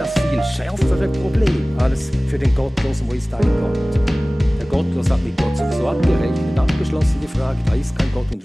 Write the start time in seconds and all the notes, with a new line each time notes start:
Already playing: G1 D#5
0.04 snare, ride
0.16 B1 D5, snare, hi-hat pedal, ride
0.38 F5
0.49 ride
0.69 ride
0.78 C2 G3 C4, kick, ride
0.83 D#4 A#4
1.14 ride
1.35 kick
1.46 D2, snare, hi-hat pedal, ride
1.79 kick, ride
2.00 ride
2.13 C2, ride
2.45 kick, ride
2.77 A1, snare, hi-hat pedal, ride
3.10 ride
3.39 A#1 G#3 B3, kick, ride
3.44 D4 A#4
3.75 ride
3.96 kick
4.07 D2, snare, hi-hat pedal, ride
4.40 kick, ride
4.61 ride
4.73 F2, ride
5.06 kick, ride
5.38 D2 B4 G#5, snare, hi-hat pedal, ride
5.59 G#4 F5
5.71 F4 D5, ride
5.92 D4 B4
6.00 F3 C4, kick, ride
6.04 D#2 D#4 G4
6.36 ride
6.57 kick
6.68 D2, snare, hi-hat pedal, ride
7.01 kick, ride
7.22 muted fingered electric bass stroke, ride
7.34 A#1, ride
7.67 kick, ride
7.99 G1, snare, hi-hat pedal, ride